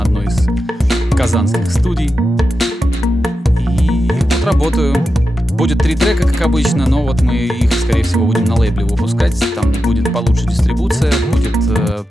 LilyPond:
<<
  \new Staff \with { instrumentName = "Synth pluck" } { \time 4/4 \key bes \minor \tempo 4 = 141 <bes, f bes des' f'>8 f8 bes4 f'8 des'8 bes8 f8 | bes,8 f8 bes4 f'8 des'8 bes8 f8 | bes,8 f8 bes4 f'8 des'8 bes8 f8 | bes,8 f8 bes4 f'8 des'8 bes8 f8 |
bes,8 f8 bes4 f'8 des'8 bes8 f8 | bes,8 f8 bes4 f'8 des'8 bes8 f8 | bes,8 f8 bes4 f'8 des'8 bes8 f8 | }
  \new Staff \with { instrumentName = "808-style bass" } { \clef bass \time 4/4 \key bes \minor bes,,8. bes,,8 r8 bes,,8. f,8. bes,16. f,16. | bes,,4 bes,8 bes,,8 r8 bes,,8. c,16 r8 | bes,,8 des,16 bes,,8. des16 des,8 f16 bes,,4 f16 bes,,16 | bes,,8. bes,16. bes,,16. bes,,4 bes,,4 f16 bes,,16 |
bes,,8. bes,,8 r8 bes,,8. f,8. bes,16. f,16. | bes,,4 bes,8 bes,,8 r8 bes,,8. c,16 r8 | bes,,8 des,16 bes,,8. des16 des,8 f16 bes,,4 f16 bes,,16 | }
  \new DrumStaff \with { instrumentName = "Drums" } \drummode { \time 4/4 <hh bd>8. <hh bd>16 r8 ss16 <hh bd>16 <hc sn>8 <hh bd>16 hh16 hh8 <hh ss>16 hh16 | <hh bd>8. hh16 r8 <bd ss>16 hh16 <hc sn>8 <hh bd>16 hh16 hh8 <hh ss>8 | <hh bd>8. <hh bd>16 r8 ss16 <hh bd>16 <hc sn>8 <hh bd>16 hh16 hh8 <hh ss>16 hh16 | <hh bd>8. hh16 r8 <bd ss>16 hh16 <hc sn>8 <hh bd>16 hh16 hh8 <hh ss>8 |
<hh bd>8. <hh bd>16 r8 ss16 <hh bd>16 <hc sn>8 <hh bd>16 hh16 hh8 <hh ss>16 hh16 | <hh bd>8. hh16 r8 <bd ss>16 hh16 <hc sn>8 <hh bd>16 hh16 hh8 <hh ss>8 | <hh bd>8. <hh bd>16 r8 ss16 <hh bd>16 <hc sn>8 <hh bd>16 hh16 hh8 <hh ss>16 hh16 | }
>>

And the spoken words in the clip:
одной из казанских студий. И вот работаю. Будет три трека, как обычно, но вот мы их, скорее всего, будем на лейбле выпускать. Там будет получше дистрибуция, будет э,